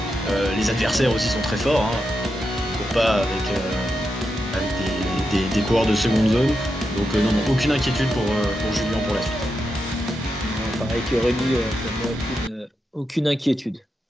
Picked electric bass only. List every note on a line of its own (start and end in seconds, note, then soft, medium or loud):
0.00 0.12 A#1 medium
0.13 0.28 D#1 medium
0.29 0.45 C#2 loud
0.45 0.61 D#1 loud
0.62 0.93 D#1 medium
0.95 1.10 D#1 medium
1.11 1.26 D#1 medium
1.27 1.43 A#1 loud
1.44 1.59 D#1 medium
1.60 1.75 C#2 loud
1.76 1.92 D#1 loud
1.93 2.24 B1 loud
2.25 2.40 B1 medium
2.42 2.57 B1 medium
2.58 2.73 F#1 loud
2.74 2.89 B1 medium
2.90 3.06 G#1 loud
3.07 3.22 B1 loud
3.23 3.54 B1 medium
3.56 3.71 B1 loud
3.72 3.87 B1 medium
3.89 4.04 F#1 medium
4.05 4.20 B1 medium
4.21 4.36 G#1 loud
4.37 4.52 G#1 loud
4.53 4.84 F#1 medium
4.86 5.01 F#1 loud
5.02 5.18 F#1 loud
5.19 5.34 C#2 medium
5.35 5.50 F#1 medium
5.51 5.67 D#1 loud
5.68 5.83 F#1 loud
5.84 6.15 F#1 loud
6.16 6.32 F#1 medium
6.32 6.48 F#1 loud
6.49 6.64 C#2 loud
6.65 6.81 F#1 loud
6.81 6.97 D#1 loud
6.97 7.13 B1 loud
7.14 7.45 A#1 medium
7.47 7.62 A#1 medium
7.63 7.78 A#1 medium
7.79 7.95 F1 loud
7.95 8.11 A#1 loud
8.11 8.27 G#1 loud
8.27 8.43 A#1 loud
8.44 8.75 D#1 loud
8.76 8.92 D#1 loud
8.93 9.09 D#1 medium
9.09 9.25 A#1 loud
9.26 9.41 D#1 medium
9.42 9.58 C#2 medium
9.59 9.75 D#1 loud
9.75 9.90 D#1 medium
9.92 10.07 D#1 medium
10.08 10.23 D#1 medium
10.24 10.39 F#1 loud
10.41 10.56 D#1 loud
10.57 10.72 E1 loud
10.73 10.88 D#1 medium
10.90 11.05 D#1 loud
11.06 11.21 E1 loud
11.22 11.37 D#1 loud
11.39 11.54 A#1 loud
11.55 11.70 G#1 loud
11.71 11.86 D#1 loud
11.88 12.03 B1 loud
12.05 12.20 D#1 medium
12.20 12.35 D#1 loud
12.37 12.47 D#1 medium